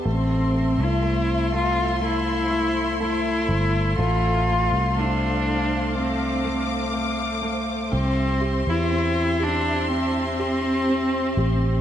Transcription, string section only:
0.05 7.89 A4 medium
0.05 11.80 C5 soft
0.05 3.95 E5 soft
0.05 5.91 C6 medium
3.98 7.88 F5 medium
5.94 7.90 D6 medium
7.91 11.80 G4 medium
7.91 11.80 E5 soft
7.91 11.80 C6 medium

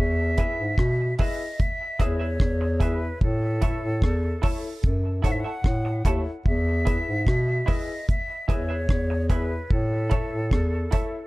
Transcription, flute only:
0.00 1.15 E5 loud
1.20 1.62 D#5 medium
1.61 2.03 E5 medium
2.01 2.83 C#5 medium
2.82 3.22 B4 medium
3.22 4.94 A4 medium
5.25 5.33 F#5 loud
5.32 5.41 E5 medium
5.40 6.06 F#5 medium
6.46 7.70 E5 medium
7.69 8.09 D#5 medium
8.09 8.47 E5 medium
8.50 9.27 C#5 loud
9.31 9.73 B4 medium
9.72 11.27 A4 medium

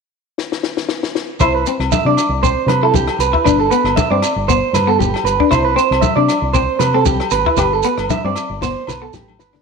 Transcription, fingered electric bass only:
1.40 1.64 C2 medium
1.79 1.90 C2 medium
2.05 2.16 C3 medium
2.29 2.54 C2 medium
2.66 2.91 C3 medium
2.94 3.07 C2 medium
3.19 3.32 C2 medium
3.46 3.70 G1 medium
3.84 3.95 G1 medium
4.10 4.21 G2 medium
4.36 4.60 G1 medium
4.73 4.98 G2 medium
5.00 5.13 G1 medium
5.24 5.38 G1 medium
5.52 5.76 C2 medium
5.91 6.02 C2 medium
6.16 6.28 C3 medium
6.42 6.66 C2 medium
6.79 7.04 C3 medium
7.06 7.19 C2 loud
7.31 7.45 G#1 medium
7.58 7.82 G1 medium
7.97 8.09 G1 medium
8.24 8.35 G2 medium
8.49 8.74 G1 medium
8.87 9.11 B1 medium
9.14 9.37 A1 medium
9.39 9.61 G1 medium

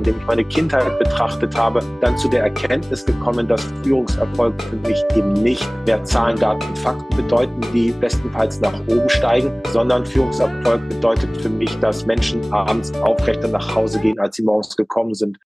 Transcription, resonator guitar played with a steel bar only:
0.80 1.52 D5 medium
1.56 2.05 B4 medium
2.05 2.32 A4 medium
2.32 3.79 G4 medium
4.84 5.63 D5 loud
5.61 6.12 B4 medium
6.12 6.19 A4 medium
6.38 7.85 A4 medium
8.91 9.68 D5 loud
9.65 10.17 B4 medium
10.18 10.42 A4 medium
10.41 11.39 F#4 medium
11.39 11.88 E4 medium
12.94 13.71 D5 medium
13.69 13.76 B4 medium
13.93 14.13 A4 medium

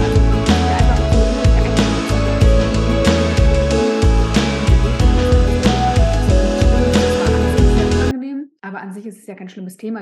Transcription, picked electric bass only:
0.16 0.42 A1 loud
0.48 0.74 E2 loud
0.80 1.19 C#2 medium
1.45 1.97 A1 loud
2.10 2.36 G#1 loud
2.42 2.68 A1 loud
2.75 3.00 A1 loud
3.07 3.32 E2 loud
3.38 3.77 C#2 medium
4.03 4.35 A1 loud
4.35 4.61 C#2 loud
4.68 4.94 B1 medium
5.00 5.26 E1 loud
5.32 5.58 E1 loud
5.64 5.90 B1 loud
5.97 6.35 G#1 loud
6.62 7.13 E1 loud
7.26 7.52 D#1 medium
7.59 7.84 E1 loud
7.91 8.11 E1 medium

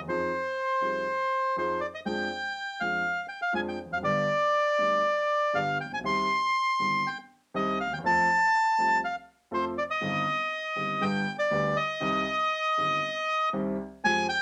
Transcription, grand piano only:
0.01 0.08 E2 medium
0.08 0.29 F2 medium
0.08 0.29 F3 medium
0.08 0.29 C4 soft
0.08 0.29 D#4 soft
0.08 0.29 G#4 medium
0.81 1.03 C2 soft
0.81 1.03 C3 soft
0.81 1.03 F3 soft
0.81 1.03 C4 soft
0.81 1.03 D#4 soft
0.81 1.03 G#4 soft
1.56 1.78 F2 medium
1.56 1.78 F3 medium
1.56 1.78 C4 soft
1.56 1.78 D#4 soft
1.56 1.78 G#4 medium
2.06 2.27 F2 medium
2.06 2.27 F3 medium
2.06 2.27 G#3 soft
2.06 2.27 D4 medium
2.06 2.27 G#4 medium
2.81 3.02 F2 soft
2.81 3.02 F3 soft
2.81 3.01 G#3 soft
2.81 3.02 D4 soft
2.81 3.02 G#4 soft
3.53 3.75 F2 medium
3.53 3.75 F3 medium
3.53 3.75 G#3 soft
3.53 3.75 D4 soft
3.53 3.75 G#4 medium
3.85 3.92 E2 soft
3.91 3.98 F2 medium
3.97 4.04 F#2 medium
4.02 4.24 G1 medium
4.02 4.24 G2 medium
4.02 4.24 D3 medium
4.02 4.24 G3 soft
4.02 4.24 B3 medium
4.02 4.24 G4 medium
4.78 5.00 D2 soft
4.78 5.00 D3 soft
4.78 4.99 G3 soft
4.78 5.00 B3 soft
4.78 5.00 G4 soft
5.53 5.75 G1 medium
5.53 5.75 G2 medium
5.53 5.75 D3 medium
5.53 5.75 G3 soft
5.53 5.75 B3 soft
5.53 5.75 G4 medium
5.85 5.92 A1 soft
5.92 5.98 A#1 soft
5.99 6.05 B1 soft
6.04 6.26 C2 medium
6.04 6.26 C3 medium
6.04 6.25 D#3 medium
6.04 6.25 G3 soft
6.04 6.26 C4 soft
6.04 6.26 G4 medium
6.79 7.01 G1 soft
6.79 7.01 G2 soft
6.79 7.01 D#3 soft
6.79 7.01 G3 soft
6.79 7.01 C4 soft
6.79 7.01 G4 soft
7.54 7.76 C2 medium
7.54 7.76 C3 medium
7.54 7.76 D#3 medium
7.54 7.76 G3 medium
7.54 7.76 C4 medium
7.54 7.76 G4 medium
7.87 7.93 D2 soft
7.92 7.99 D#2 soft
7.98 8.05 E2 medium
8.04 8.25 F2 medium
8.04 8.25 F3 medium
8.04 8.25 A3 medium
8.04 8.25 C4 soft
8.04 8.25 A4 medium
8.78 9.00 C2 soft
8.78 9.00 C3 soft
8.78 9.00 F3 soft
8.78 8.99 A3 soft
8.78 9.00 C4 soft
8.78 9.00 A4 soft
9.51 9.73 F2 medium
9.51 9.73 F3 medium
9.51 9.73 A3 soft
9.51 9.73 C4 medium
9.51 9.73 A4 medium
10.01 10.23 G1 medium
10.01 10.23 G2 medium
10.01 10.23 D#3 medium
10.01 10.23 G3 medium
10.01 10.23 C4 medium
10.01 10.23 G4 medium
10.76 10.98 G1 soft
10.76 10.97 G2 soft
10.76 10.97 D#3 soft
10.76 10.98 G3 soft
10.76 10.97 C4 soft
10.76 10.97 G4 soft
11.01 11.22 G1 medium
11.01 11.22 G2 medium
11.01 11.22 D3 medium
11.01 11.22 G3 medium
11.01 11.22 B3 medium
11.01 11.23 G4 medium
11.51 11.72 D2 medium
11.51 11.72 D3 medium
11.51 11.72 G3 medium
11.51 11.72 B3 medium
11.51 11.72 G4 medium
12.00 12.22 C2 medium
12.00 12.22 C3 medium
12.00 12.22 D#3 medium
12.00 12.22 G3 medium
12.00 12.22 C4 medium
12.00 12.22 G4 medium
12.78 12.98 G1 medium
12.78 12.98 G2 soft
12.78 12.98 D#3 soft
12.78 12.98 G3 soft
12.78 12.98 C4 soft
12.78 12.99 G4 soft
13.53 13.75 C2 medium
13.53 13.75 C3 medium
13.53 13.74 D#3 medium
13.53 13.75 G3 medium
13.53 13.75 C4 medium
13.53 13.75 G4 medium
14.04 14.25 F2 medium
14.04 14.25 F3 medium
14.04 14.25 G#3 medium
14.04 14.25 C4 medium
14.04 14.25 G4 medium

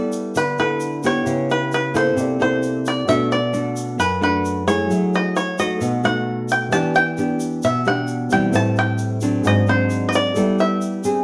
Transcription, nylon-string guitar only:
0.00 0.33 G3 medium
0.00 0.35 B3 medium
0.00 0.35 E4 medium
0.00 0.36 A4 medium
0.36 1.24 D3 medium
0.59 1.00 B3 medium
0.59 1.01 E4 medium
0.59 1.01 A4 medium
1.04 1.91 B3 medium
1.04 1.92 E4 medium
1.04 1.92 G4 medium
1.26 2.15 C#3 medium
1.94 2.36 A#3 medium
1.94 2.36 E4 medium
1.94 2.37 A4 medium
2.16 3.06 C3 medium
2.39 3.06 A#3 medium
2.39 3.07 E4 medium
2.39 3.07 A4 medium
3.08 3.97 B2 medium
3.08 3.38 A3 medium
3.08 3.38 D4 medium
3.08 3.38 F#4 medium
3.53 3.99 A3 medium
3.53 3.99 D4 medium
3.53 3.99 F#4 medium
3.98 4.87 F#2 medium
4.21 4.63 A3 medium
4.21 4.64 D4 medium
4.21 4.64 F#4 medium
4.67 5.55 A3 medium
4.67 5.55 E4 medium
4.67 5.55 G#4 medium
4.90 5.79 F#3 medium
5.59 6.01 A3 medium
5.59 6.01 D#4 medium
5.59 6.01 F#4 medium
5.81 6.70 B2 medium
6.04 6.70 A3 medium
6.04 6.71 D#4 medium
6.04 6.71 F#4 medium
6.72 7.61 E3 medium
6.72 7.01 B3 medium
6.72 7.01 D4 medium
6.72 7.02 G4 medium
7.18 7.63 B3 medium
7.18 7.63 D4 medium
7.18 7.63 G4 medium
7.64 8.52 B2 medium
7.86 8.28 B3 medium
7.86 8.28 D4 medium
7.86 8.28 G4 medium
8.32 9.19 G3 medium
8.32 9.19 C4 medium
8.32 9.19 E4 medium
8.53 9.42 A2 medium
9.22 9.64 F#3 medium
9.22 9.64 C4 medium
9.22 9.64 D4 medium
9.45 10.33 G#2 medium
9.68 10.34 F#3 medium
9.68 10.34 C4 medium
9.68 10.34 D4 medium
10.36 11.24 G3 medium
10.36 11.00 B3 medium
10.36 11.01 E4 medium
10.36 11.01 A4 medium
11.04 11.24 C4 medium
11.04 11.24 D4 medium
11.04 11.24 G#4 medium

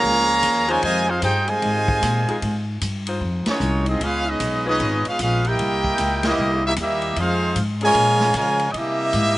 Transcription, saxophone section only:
0.00 0.24 G#3 loud
0.00 0.24 C#4 medium
0.00 0.24 F4 medium
0.00 0.24 G#4 loud
0.68 1.20 G#3 loud
0.68 1.20 D#4 loud
0.68 1.20 F4 loud
0.68 1.20 C5 loud
1.23 1.84 D#4 medium
1.23 1.83 F4 medium
1.23 1.83 G#4 medium
1.23 1.84 C5 loud
2.28 2.38 G#3 loud
2.28 2.38 D#4 medium
2.28 2.38 F4 medium
2.28 2.38 G#4 loud
3.07 3.58 G#3 medium
3.07 3.59 D#4 medium
3.07 3.59 F4 medium
3.07 3.59 C5 loud
4.66 5.17 G#3 loud
4.66 5.17 C#4 medium
4.66 5.17 F4 medium
4.66 5.17 B4 loud
6.24 6.75 E3 loud
6.24 6.76 C4 medium
6.24 6.75 A#4 loud
6.24 6.75 D#5 medium
7.81 8.33 F3 loud
7.81 8.33 A#3 medium
7.81 8.33 C#4 loud
7.81 8.32 G#4 loud

